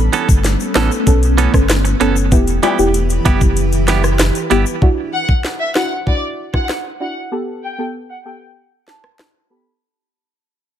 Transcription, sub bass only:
0.29 G1
0.76 A1
1.07 B1
1.54 G1
2.01 F#1
2.32 E1
2.79 E1
3.26 F#1
4.51 G1

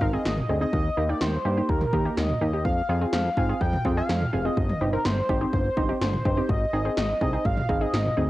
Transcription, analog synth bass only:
0.01 G#1
0.25 G#1
0.49 D2
0.73 D#2
0.97 D#2
1.21 D#2
1.45 G2
1.69 D#2
1.93 D#2
2.17 D#2
2.41 D#2
2.65 F2
2.89 F2
3.13 F2
3.37 G#2
3.61 F2
3.85 F2
4.09 F2
4.33 F1
4.57 G1
4.81 G1
5.05 G1
5.29 G#1
5.53 G1
5.77 G1
6.01 G1
6.25 G1
6.49 G#1
6.73 G#1
6.97 G#1
7.21 C2
7.45 G#1
7.69 G#1
7.93 G#1
8.17 D2

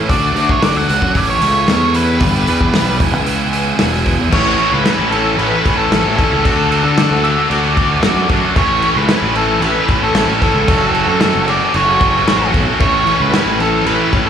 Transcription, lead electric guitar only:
0.10 D5
0.51 C#5
0.64 D5
0.77 F#5
1.17 D5
1.30 C#5
1.70 C#5
1.95 B4
4.34 C#5
4.73 B4
5.11 A4
5.38 B4
5.77 A4
6.16 A4
6.83 A4
7.24 E5
7.50 D5
8.57 C#5
8.97 B4
9.36 A4
9.63 B4
10.03 A4
10.42 A4
11.09 A4
11.49 D5
11.76 C#5
12.81 C#5
13.22 B4
13.61 A4
13.86 B4
14.26 A4

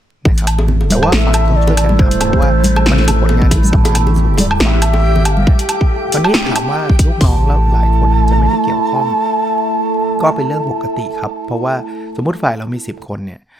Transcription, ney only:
0.91 C5
1.12 F5
1.16 E5
1.56 D5
2.00 C5
4.39 D5
4.60 E5
5.25 A5
5.30 F5
7.21 C6
7.25 A5

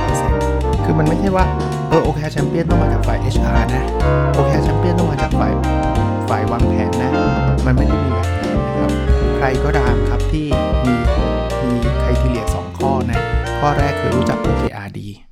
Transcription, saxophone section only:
7.90 C4 F4 A4 E5
8.09 C4 F4 A4 E5
8.23 D4 A4 C5 F5
8.54 C4 G4 A4 D5
8.88 A3 D4 G4 C5
9.07 F#3 C#4 D4 G#4
9.73 F#3 C#4 D4 G#4
10.51 C4 G4 A#4 D#5
10.73 C4 G4 A#4 D#5
10.86 D4 G4 A#4 F5
11.07 C4 G4 A#4 D#5
11.50 C4 G4 A#4 D5
11.84 A#3 G4 D5 D#5
12.35 C4 F#4 A4 D#5
13.14 D4 A4 A#4 F5
13.44 F4 A#4 D5 G5
13.79 D4 A4 A#4 E5
14.11 A#3 F4 A4 D5
14.45 D4 G4 A#4 F5

